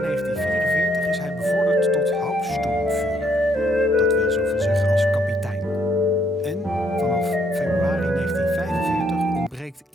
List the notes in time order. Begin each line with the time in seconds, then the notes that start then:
Already playing: C2 G3 C4 D4 G4
0.00 C5
0.35 F2 D#5
1.41 G3 C4 F4 A4 D5
1.77 C5
2.13 G5
2.48 D2 F5
2.85 E5
3.20 D5
3.55 A3 D4 E4 A4 C5
3.91 B4
4.26 C5
4.59 G2 D5
5.62 G3 B3 F4 A4
6.64 F2 G3 C4 F4 A4 G5
6.99 F5
7.33 D#5
7.51 D5
7.64 E2 F#3 G#3 F#4 G#4 C#5
7.99 B4
8.35 C#5
8.67 D#2 F3 A#3 D#4 F4 A5
9.00 G5
9.36 F5